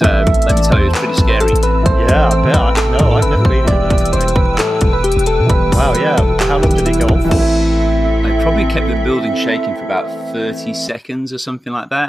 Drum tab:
CC |------------------------|------------------------|------------------------|------------------------|
HH |x--xxxxxx---x--x--xxxx--|x--x--x--x--x--x--x-----|x--xxxxxx---x--x--xxxx--|x--o--x--x--x--xxxxxx---|
CP |------------x-----------|------------x-----------|------------x-----------|------------x-----------|
BD |o--o-----o-----o--------|o--o-----o-----o-----o--|o--o-----o-----o--------|o--o-----o-----o-----o--|

CC |x-----------------------|------------------------|
HH |------------------------|------------------------|
CP |------------------------|------------------------|
BD |o-----------------------|------------------------|